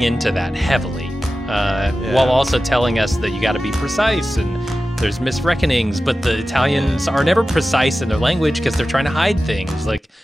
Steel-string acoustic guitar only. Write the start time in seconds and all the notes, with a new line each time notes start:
Already playing: D#3 D#4 F#4
0.00 A#3
0.30 D#4
0.61 F#3
0.93 C#4
1.24 A#3
1.55 A#3
1.86 F#3
2.18 F4
2.49 A#3
2.80 C#4
3.11 A#2
3.43 C#4
4.05 A#3
4.37 A#2
4.70 F4
5.00 F3
5.32 C#4
5.93 C4
6.24 F3
6.57 G#3
7.20 F4
7.50 F3
7.82 C4
8.14 D#3
8.44 D#4
8.76 A#3
9.08 A#3
9.39 D#3
9.70 F#4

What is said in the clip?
into that heavily uh Yeah. while also telling us that you got to be precise and there's misreckonings but the italians are never precise in their language because they're trying to hide things like